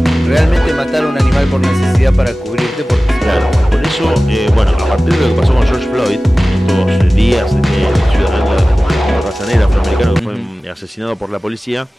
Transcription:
Already playing: fingered electric bass E2, clean electric guitar B3 C#4 E4 G#4, ambient pad C#4 F#4 B4 E5 F#5
0.06 snare, open hi-hat
0.25 open hi-hat
0.37 wobble bass C#2, kick, open hi-hat
0.56 clean electric guitar B3 C#4 E4 G#4, analog synth lead B4, open hi-hat
0.69 analog synth lead B4, open hi-hat
0.88 open hi-hat
1.00 analog synth lead G#4, ambient pad G#5
1.19 analog synth lead G#4, kick, open hi-hat
1.32 fingered electric bass F#2, snare, open hi-hat
1.51 open hi-hat
1.63 clean electric guitar B3 C#4 E4 B4, analog synth lead F#4, open hi-hat
1.82 clean electric guitar B3 C#4 E4 G#4, open hi-hat
1.95 kick, open hi-hat
2.14 open hi-hat
2.27 open hi-hat
2.46 open hi-hat
2.58 snare, open hi-hat
2.77 open hi-hat
2.90 kick, snare, open hi-hat
3.09 clean electric guitar B3 C#4 E4 G#4, analog synth lead F#4, open hi-hat
3.21 wobble bass C#2, snare, open hi-hat
3.41 open hi-hat
3.53 wobble bass C#2, kick, open hi-hat
3.72 clean electric guitar B3 C#4 E4 G#4, open hi-hat
3.84 snare, open hi-hat
4.04 wobble bass E2, open hi-hat
4.16 fingered electric bass C#2, open hi-hat
4.35 open hi-hat
4.48 wobble bass C#2, kick, open hi-hat
4.58 open hi-hat
4.67 snare, open hi-hat
4.69 open hi-hat
4.79 open hi-hat
4.98 fingered electric bass E2, open hi-hat
5.11 snare, open hi-hat
5.30 open hi-hat
5.36 open hi-hat
5.42 wobble bass C#2, kick, open hi-hat
5.52 open hi-hat
5.62 clean electric guitar B3 C#4 E4 G#4, open hi-hat
5.74 open hi-hat
5.93 open hi-hat
5.95 open hi-hat
5.97 open hi-hat
5.98 open hi-hat
6.00 open hi-hat
6.02 open hi-hat
6.04 open hi-hat
6.06 open hi-hat
6.25 kick, open hi-hat
6.37 fingered electric bass F#2, snare, open hi-hat
6.57 open hi-hat
6.68 clean electric guitar B3 C#4 E4 B4, open hi-hat
6.88 clean electric guitar B3 C#4 E4 G#4, open hi-hat
6.94 open hi-hat
7.00 kick, open hi-hat
7.10 open hi-hat
7.20 snare, open hi-hat
7.32 wobble bass C#2, open hi-hat
7.51 fingered electric bass C#2, open hi-hat
7.64 snare, open hi-hat
7.73 open hi-hat
7.82 wobble bass C#2, open hi-hat
7.89 open hi-hat
7.95 kick, snare, open hi-hat
8.05 open hi-hat
8.14 clean electric guitar B3 C#4 E4 G#4, open hi-hat
8.27 snare, open hi-hat
8.46 open hi-hat
8.58 kick, open hi-hat
8.77 wobble bass C#2, open hi-hat
8.90 snare, open hi-hat
9.09 clean electric guitar B3 C#4 E4 G#4, open hi-hat
9.21 open hi-hat
9.26 open hi-hat
9.31 open hi-hat
9.36 open hi-hat
9.40 open hi-hat
9.43 open hi-hat
9.47 open hi-hat
9.50 open hi-hat
9.53 wobble bass C#2, kick, open hi-hat
9.72 snare, open hi-hat
9.84 open hi-hat
10.04 fingered electric bass E2, open hi-hat
10.16 snare, open hi-hat

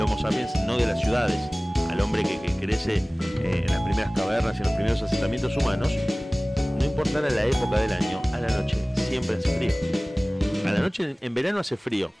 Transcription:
Already playing: upright piano D3 D4 F#4 A4 F#5, vibraphone G#5
0.07 kick, closed hi-hat
0.20 fretless electric bass D2
0.30 upright piano D4 F#4 A4 F#5, vibraphone F#5, snare, closed hi-hat
0.44 muted fretless electric bass stroke
0.55 fretless electric bass F#2, vibraphone E5, kick, closed hi-hat
0.79 fretless electric bass E2, upright piano D4 F#4 A4 A5, kick, closed hi-hat
1.03 fretless electric bass D2, vibraphone F#5, kick, closed hi-hat
1.28 upright piano D4 F#4 A4 B4, snare, closed hi-hat
1.52 fretless electric bass F2, vibraphone G#5, closed hi-hat
1.75 fretless electric bass E2, upright piano E3 B3 E4 G#4 E5, kick, closed hi-hat
1.99 kick, closed hi-hat
2.12 fretless electric bass E2, snare
2.23 upright piano B3 E4 G#4 C#5, snare, closed hi-hat
2.36 muted fretless electric bass stroke
2.48 fretless electric bass F#2, kick, closed hi-hat
2.70 upright piano B3 E4 G#4 F#5, kick, closed hi-hat
2.85 fretless electric bass G#2
2.96 fretless electric bass F#2, kick, closed hi-hat
3.09 fretless electric bass E2
3.19 vibraphone B4, upright piano E6, snare
3.34 fretless electric bass D2, mid tom
3.45 fretless electric bass A#1, upright piano B5
3.53 floor tom
3.68 fretless electric bass A1, upright piano A2 C#4 E4 A4 E5, vibraphone G#5, kick, closed hi-hat
3.92 kick, closed hi-hat
4.05 fretless electric bass A1
4.16 upright piano C#4 E4 A4 E5, vibraphone F#5, snare, closed hi-hat
4.29 muted fretless electric bass stroke
4.40 fretless electric bass B1, kick, closed hi-hat
4.64 fretless electric bass A1, upright piano C#4 E4 A4 E5, vibraphone E5, kick, closed hi-hat
4.88 fretless electric bass G#1, kick, closed hi-hat
5.12 upright piano C#4 E4 A4 E5, vibraphone C#5, snare, closed hi-hat
5.37 fretless electric bass A#1, closed hi-hat
5.55 vibraphone E5
5.60 fretless electric bass A1, upright piano A2 C#4 F#4 A4 F#5, vibraphone D5, kick, closed hi-hat
5.84 fretless electric bass A1, vibraphone C#5, kick, closed hi-hat
5.96 snare
6.08 upright piano C#4 F#4 A4 F#5, snare, closed hi-hat
6.21 muted fretless electric bass stroke
6.32 fretless electric bass B1, kick, closed hi-hat
6.57 fretless electric bass C#2, upright piano C#4 F#4 A4 F#5, kick, closed hi-hat
6.80 kick, closed hi-hat
6.93 fretless electric bass B1
7.04 fretless electric bass A1, upright piano C#4 F#4 A4 F#5, vibraphone B4, snare, closed hi-hat
7.29 fretless electric bass C#2, closed hi-hat
7.39 fretless electric bass C2
7.52 fretless electric bass B1, upright piano B2 D#4 F#4 B4 F#5, vibraphone G#5, kick, closed hi-hat
7.76 kick, closed hi-hat
7.88 fretless electric bass B1, closed hi-hat
8.01 upright piano D#4 F#4 B4 D#5, vibraphone F#5, snare, closed hi-hat
8.12 muted fretless electric bass stroke
8.24 fretless electric bass D#2, kick, closed hi-hat
8.48 fretless electric bass C#2, upright piano D#4 F#4 B4 C#5, vibraphone D#5, kick, closed hi-hat
8.73 fretless electric bass B1, kick, closed hi-hat
8.97 upright piano D#4 F#4 B4 D#5, vibraphone B4, snare, closed hi-hat
9.10 closed hi-hat
9.21 fretless electric bass F2, snare, closed hi-hat
9.45 fretless electric bass E2, upright piano E3 D4 G#4 B4 E5, vibraphone C#5, kick, closed hi-hat
9.69 vibraphone B4, kick, closed hi-hat
9.81 fretless electric bass E2, snare
9.93 upright piano D4 G#4 B4 E5, snare, closed hi-hat
10.06 muted fretless electric bass stroke
10.17 fretless electric bass F#2, kick, closed hi-hat
10.40 fretless electric bass G#2, upright piano D4 G#4 B4 D5, kick, snare
10.53 snare
10.65 high tom
10.77 fretless electric bass F#2, high tom

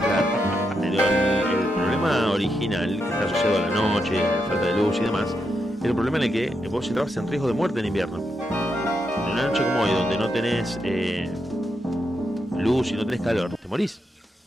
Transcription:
0.01 saxophone section A#3 F4 G#4 D5
0.10 grand piano G#3 A#3 D4
0.34 saxophone section B3 F4 A#4 D#5
0.43 grand piano G2
0.76 grand piano F3 G3 B3 D#4
0.98 saxophone section A#3 D#4 G4 C5
1.09 grand piano C2 C3
1.42 saxophone section G3 C4 D#4 A#4, grand piano A#3 C4 D#4
1.63 saxophone section G3 C4 D#4 A4
1.76 grand piano F2
2.10 grand piano G3 A3 D4 D#4 F4
2.44 grand piano A#1 D3
2.78 grand piano G#3 A#3 D4
3.00 saxophone section G#3 D4 F4 A#4
3.11 grand piano F1, saxophone section G#3 D4 F4 C5
3.33 saxophone section A#3 F4 G#4 D5
3.45 grand piano G#3 A#3 D4
3.68 saxophone section A#3 F4 G#4 C5
3.79 grand piano F1 F2
4.02 saxophone section G#3 D4 F4 A#4
4.13 grand piano G#3 A#3 D4, saxophone section A#3 F4 G#4 D5
4.46 grand piano F1, saxophone section A#3 F4 G#4 C5
4.79 grand piano G#3 A#3 D4, saxophone section G#3 D4 F4 A#4
5.13 grand piano F1
5.46 grand piano G#3 A#3 D4
5.81 grand piano F1 F2
6.14 grand piano G#3 A#3 D4
6.48 grand piano F1
6.82 grand piano G#3 A#3 D4
7.16 grand piano F1 F2
7.50 grand piano G#3 A#3 D4
7.84 grand piano D#2
8.17 grand piano G3 C#4 D#4
8.39 saxophone section A#3 D#4 G4 C#5
8.50 grand piano A#1, saxophone section C#4 G4 A#4 D#5
8.72 saxophone section C#4 G4 A#4 F5
8.84 grand piano G3 C#4 D#4, saxophone section C#4 G4 A#4 F5
9.06 saxophone section C#4 G4 A#4 D#5
9.17 grand piano A#1
9.41 saxophone section A#3 D#4 G4 C#5
9.50 grand piano G3 C#4 D#4, saxophone section D#4 A#4 C#5 F5
9.84 grand piano A#1 A#2, saxophone section C#4 G4 A#4 D#5
10.18 grand piano G3 C#4 D#4, saxophone section A#3 D#4 G4 C5
10.52 grand piano A#1
10.84 grand piano G#3 A#3 D4
11.17 grand piano F1
11.50 grand piano G#3 A#3 D4
11.84 grand piano F1 F2
12.18 grand piano G#3 A#3 D4
12.51 grand piano F1 F2
12.86 grand piano G#3 A#3 D4
13.19 grand piano F2
13.51 grand piano F3 A3

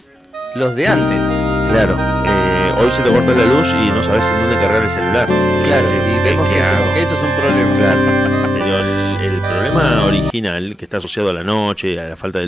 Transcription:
0.34 bandoneon D#5
0.60 bandoneon F5
0.85 double bass C2, nylon-string guitar C3 G3 A#3 D#4 G4, bandoneon A#4 D#5 G5
1.30 bandoneon A#4 F5
1.69 bandoneon G5
1.97 bandoneon A#4 D#5 G5
2.26 bandoneon D#5 G5 A#5
2.80 bandoneon C5 G5
3.07 double bass F2, nylon-string guitar C3 F3 A3 C4 F4
3.35 bandoneon A4 C5 F5
3.90 bandoneon D5
4.18 bandoneon F4 A4 C5
4.73 bandoneon F5
5.01 bandoneon G5
5.27 double bass F#1, nylon-string guitar C3 F#3 A3 D4, bandoneon C5 D5 A5
5.72 bandoneon C5 D5 G5
6.13 bandoneon A5
6.41 bandoneon C5 D5 A5
6.66 bandoneon A5 C6
7.22 bandoneon C5 D5 G#5
7.48 double bass G1, nylon-string guitar C3 G3 C4 D4 G4
7.79 bandoneon C5 D5 G5
8.32 bandoneon D#5
8.59 double bass G1, bandoneon G4 B4 D5
9.15 bandoneon B5
9.43 bandoneon D5 D#5 G5
9.70 double bass C2, nylon-string guitar C3 D#3 G3
9.98 bandoneon G#5

